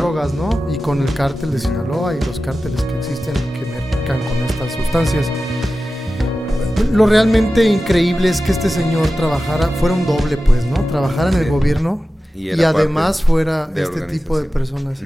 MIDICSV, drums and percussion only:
0, 0, Header, 1, 2, 480
1, 0, Start_track
1, 0, Tempo, 568720
1, 434, Time_signature, 4, 2, 24, 8
1, 9948, End_track
2, 0, Start_track
2, 0, Title_t, "Drums"
2, 197, Note_on_c, 9, 63, 61
2, 200, Note_on_c, 9, 46, 70
2, 282, Note_off_c, 9, 63, 0
2, 284, Note_off_c, 9, 46, 0
2, 431, Note_on_c, 9, 42, 77
2, 434, Note_on_c, 9, 36, 119
2, 516, Note_off_c, 9, 42, 0
2, 518, Note_off_c, 9, 36, 0
2, 670, Note_on_c, 9, 62, 61
2, 672, Note_on_c, 9, 46, 53
2, 754, Note_off_c, 9, 62, 0
2, 756, Note_off_c, 9, 46, 0
2, 906, Note_on_c, 9, 42, 66
2, 911, Note_on_c, 9, 39, 91
2, 913, Note_on_c, 9, 36, 121
2, 915, Note_on_c, 9, 38, 127
2, 918, Note_on_c, 9, 63, 92
2, 990, Note_off_c, 9, 42, 0
2, 995, Note_off_c, 9, 39, 0
2, 998, Note_off_c, 9, 36, 0
2, 999, Note_off_c, 9, 38, 0
2, 1002, Note_off_c, 9, 63, 0
2, 1148, Note_on_c, 9, 46, 54
2, 1232, Note_off_c, 9, 46, 0
2, 1388, Note_on_c, 9, 42, 67
2, 1390, Note_on_c, 9, 36, 127
2, 1394, Note_on_c, 9, 64, 93
2, 1473, Note_off_c, 9, 42, 0
2, 1475, Note_off_c, 9, 36, 0
2, 1478, Note_off_c, 9, 64, 0
2, 1626, Note_on_c, 9, 62, 66
2, 1626, Note_on_c, 9, 64, 94
2, 1628, Note_on_c, 9, 46, 50
2, 1711, Note_off_c, 9, 62, 0
2, 1711, Note_off_c, 9, 64, 0
2, 1712, Note_off_c, 9, 46, 0
2, 1865, Note_on_c, 9, 42, 77
2, 1870, Note_on_c, 9, 36, 123
2, 1873, Note_on_c, 9, 38, 124
2, 1877, Note_on_c, 9, 39, 110
2, 1878, Note_on_c, 9, 63, 80
2, 1949, Note_off_c, 9, 42, 0
2, 1955, Note_off_c, 9, 36, 0
2, 1958, Note_off_c, 9, 38, 0
2, 1961, Note_off_c, 9, 39, 0
2, 1963, Note_off_c, 9, 63, 0
2, 2112, Note_on_c, 9, 63, 63
2, 2119, Note_on_c, 9, 46, 70
2, 2196, Note_off_c, 9, 63, 0
2, 2204, Note_off_c, 9, 46, 0
2, 2346, Note_on_c, 9, 42, 80
2, 2353, Note_on_c, 9, 36, 118
2, 2430, Note_off_c, 9, 42, 0
2, 2437, Note_off_c, 9, 36, 0
2, 2586, Note_on_c, 9, 46, 63
2, 2589, Note_on_c, 9, 62, 63
2, 2671, Note_off_c, 9, 46, 0
2, 2674, Note_off_c, 9, 62, 0
2, 2825, Note_on_c, 9, 42, 64
2, 2832, Note_on_c, 9, 39, 86
2, 2834, Note_on_c, 9, 36, 120
2, 2834, Note_on_c, 9, 38, 121
2, 2838, Note_on_c, 9, 63, 96
2, 2909, Note_off_c, 9, 42, 0
2, 2916, Note_off_c, 9, 39, 0
2, 2918, Note_off_c, 9, 36, 0
2, 2918, Note_off_c, 9, 38, 0
2, 2923, Note_off_c, 9, 63, 0
2, 3072, Note_on_c, 9, 46, 55
2, 3156, Note_off_c, 9, 46, 0
2, 3310, Note_on_c, 9, 42, 68
2, 3313, Note_on_c, 9, 36, 127
2, 3315, Note_on_c, 9, 64, 91
2, 3395, Note_off_c, 9, 42, 0
2, 3398, Note_off_c, 9, 36, 0
2, 3399, Note_off_c, 9, 64, 0
2, 3553, Note_on_c, 9, 62, 58
2, 3553, Note_on_c, 9, 64, 87
2, 3557, Note_on_c, 9, 46, 55
2, 3637, Note_off_c, 9, 62, 0
2, 3637, Note_off_c, 9, 64, 0
2, 3641, Note_off_c, 9, 46, 0
2, 3788, Note_on_c, 9, 42, 78
2, 3793, Note_on_c, 9, 36, 115
2, 3797, Note_on_c, 9, 38, 122
2, 3798, Note_on_c, 9, 39, 105
2, 3804, Note_on_c, 9, 63, 81
2, 3873, Note_off_c, 9, 42, 0
2, 3877, Note_off_c, 9, 36, 0
2, 3881, Note_off_c, 9, 38, 0
2, 3882, Note_off_c, 9, 39, 0
2, 3888, Note_off_c, 9, 63, 0
2, 4037, Note_on_c, 9, 63, 59
2, 4045, Note_on_c, 9, 46, 74
2, 4121, Note_off_c, 9, 63, 0
2, 4130, Note_off_c, 9, 46, 0
2, 4276, Note_on_c, 9, 42, 74
2, 4277, Note_on_c, 9, 36, 127
2, 4277, Note_on_c, 9, 62, 35
2, 4361, Note_off_c, 9, 42, 0
2, 4362, Note_off_c, 9, 36, 0
2, 4362, Note_off_c, 9, 62, 0
2, 4510, Note_on_c, 9, 62, 61
2, 4511, Note_on_c, 9, 46, 62
2, 4594, Note_off_c, 9, 62, 0
2, 4596, Note_off_c, 9, 46, 0
2, 4750, Note_on_c, 9, 42, 64
2, 4754, Note_on_c, 9, 39, 93
2, 4755, Note_on_c, 9, 63, 96
2, 4756, Note_on_c, 9, 36, 127
2, 4760, Note_on_c, 9, 38, 112
2, 4835, Note_off_c, 9, 42, 0
2, 4839, Note_off_c, 9, 39, 0
2, 4840, Note_off_c, 9, 63, 0
2, 4841, Note_off_c, 9, 36, 0
2, 4844, Note_off_c, 9, 38, 0
2, 4996, Note_on_c, 9, 46, 51
2, 5080, Note_off_c, 9, 46, 0
2, 5231, Note_on_c, 9, 64, 86
2, 5236, Note_on_c, 9, 36, 121
2, 5238, Note_on_c, 9, 42, 73
2, 5316, Note_off_c, 9, 64, 0
2, 5321, Note_off_c, 9, 36, 0
2, 5322, Note_off_c, 9, 42, 0
2, 5471, Note_on_c, 9, 62, 64
2, 5471, Note_on_c, 9, 64, 95
2, 5475, Note_on_c, 9, 46, 53
2, 5556, Note_off_c, 9, 62, 0
2, 5556, Note_off_c, 9, 64, 0
2, 5560, Note_off_c, 9, 46, 0
2, 5711, Note_on_c, 9, 42, 81
2, 5715, Note_on_c, 9, 36, 127
2, 5716, Note_on_c, 9, 39, 104
2, 5718, Note_on_c, 9, 63, 79
2, 5720, Note_on_c, 9, 38, 127
2, 5795, Note_off_c, 9, 42, 0
2, 5799, Note_off_c, 9, 36, 0
2, 5801, Note_off_c, 9, 39, 0
2, 5803, Note_off_c, 9, 63, 0
2, 5804, Note_off_c, 9, 38, 0
2, 5955, Note_on_c, 9, 63, 58
2, 5961, Note_on_c, 9, 46, 70
2, 6040, Note_off_c, 9, 63, 0
2, 6045, Note_off_c, 9, 46, 0
2, 6191, Note_on_c, 9, 42, 75
2, 6196, Note_on_c, 9, 36, 113
2, 6196, Note_on_c, 9, 62, 31
2, 6275, Note_off_c, 9, 42, 0
2, 6280, Note_off_c, 9, 62, 0
2, 6281, Note_off_c, 9, 36, 0
2, 6432, Note_on_c, 9, 46, 61
2, 6433, Note_on_c, 9, 62, 63
2, 6516, Note_off_c, 9, 46, 0
2, 6517, Note_off_c, 9, 62, 0
2, 6670, Note_on_c, 9, 42, 64
2, 6672, Note_on_c, 9, 39, 87
2, 6677, Note_on_c, 9, 36, 122
2, 6679, Note_on_c, 9, 38, 118
2, 6680, Note_on_c, 9, 63, 95
2, 6754, Note_off_c, 9, 42, 0
2, 6757, Note_off_c, 9, 39, 0
2, 6762, Note_off_c, 9, 36, 0
2, 6763, Note_off_c, 9, 38, 0
2, 6764, Note_off_c, 9, 63, 0
2, 6914, Note_on_c, 9, 46, 51
2, 6999, Note_off_c, 9, 46, 0
2, 7156, Note_on_c, 9, 36, 123
2, 7156, Note_on_c, 9, 42, 59
2, 7158, Note_on_c, 9, 64, 81
2, 7241, Note_off_c, 9, 36, 0
2, 7241, Note_off_c, 9, 42, 0
2, 7242, Note_off_c, 9, 64, 0
2, 7397, Note_on_c, 9, 62, 62
2, 7397, Note_on_c, 9, 64, 86
2, 7399, Note_on_c, 9, 46, 49
2, 7482, Note_off_c, 9, 62, 0
2, 7482, Note_off_c, 9, 64, 0
2, 7484, Note_off_c, 9, 46, 0
2, 7634, Note_on_c, 9, 39, 119
2, 7634, Note_on_c, 9, 42, 77
2, 7636, Note_on_c, 9, 36, 127
2, 7642, Note_on_c, 9, 38, 119
2, 7650, Note_on_c, 9, 63, 88
2, 7718, Note_off_c, 9, 42, 0
2, 7719, Note_off_c, 9, 39, 0
2, 7720, Note_off_c, 9, 36, 0
2, 7727, Note_off_c, 9, 38, 0
2, 7735, Note_off_c, 9, 63, 0
2, 7886, Note_on_c, 9, 46, 68
2, 7886, Note_on_c, 9, 63, 54
2, 7970, Note_off_c, 9, 46, 0
2, 7970, Note_off_c, 9, 63, 0
2, 8119, Note_on_c, 9, 36, 123
2, 8120, Note_on_c, 9, 42, 69
2, 8125, Note_on_c, 9, 62, 33
2, 8203, Note_off_c, 9, 36, 0
2, 8204, Note_off_c, 9, 42, 0
2, 8209, Note_off_c, 9, 62, 0
2, 8355, Note_on_c, 9, 46, 58
2, 8356, Note_on_c, 9, 62, 62
2, 8439, Note_off_c, 9, 46, 0
2, 8440, Note_off_c, 9, 62, 0
2, 8594, Note_on_c, 9, 42, 71
2, 8600, Note_on_c, 9, 36, 118
2, 8600, Note_on_c, 9, 39, 78
2, 8603, Note_on_c, 9, 38, 125
2, 8605, Note_on_c, 9, 63, 84
2, 8678, Note_off_c, 9, 42, 0
2, 8684, Note_off_c, 9, 36, 0
2, 8684, Note_off_c, 9, 39, 0
2, 8687, Note_off_c, 9, 38, 0
2, 8689, Note_off_c, 9, 63, 0
2, 8839, Note_on_c, 9, 46, 57
2, 8923, Note_off_c, 9, 46, 0
2, 9078, Note_on_c, 9, 64, 90
2, 9079, Note_on_c, 9, 36, 127
2, 9082, Note_on_c, 9, 42, 64
2, 9162, Note_off_c, 9, 64, 0
2, 9163, Note_off_c, 9, 36, 0
2, 9166, Note_off_c, 9, 42, 0
2, 9313, Note_on_c, 9, 62, 65
2, 9313, Note_on_c, 9, 64, 84
2, 9321, Note_on_c, 9, 46, 56
2, 9397, Note_off_c, 9, 62, 0
2, 9397, Note_off_c, 9, 64, 0
2, 9405, Note_off_c, 9, 46, 0
2, 9558, Note_on_c, 9, 39, 105
2, 9559, Note_on_c, 9, 36, 126
2, 9562, Note_on_c, 9, 63, 90
2, 9566, Note_on_c, 9, 48, 64
2, 9642, Note_off_c, 9, 39, 0
2, 9644, Note_off_c, 9, 36, 0
2, 9646, Note_off_c, 9, 63, 0
2, 9651, Note_off_c, 9, 48, 0
2, 9797, Note_on_c, 9, 63, 57
2, 9804, Note_on_c, 9, 45, 104
2, 9882, Note_off_c, 9, 63, 0
2, 9889, Note_off_c, 9, 45, 0
2, 9948, End_track
0, 0, End_of_file